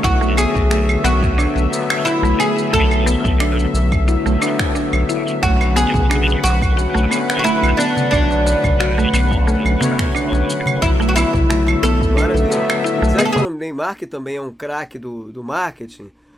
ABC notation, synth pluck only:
X:1
M:4/4
L:1/16
Q:1/4=89
K:Emix
V:1 name="Synth pluck"
E A, B, z A,2 B,2 D z3 E A, B, z | A,2 B,2 D z3 E A, D z D z E z | A,2 B,2 D z3 F A, B, z A,2 B,2 | D z3 F A, B, z A,2 B,2 D z3 |
E A, B, z A,2 B,2 D z3 E A, B, z |]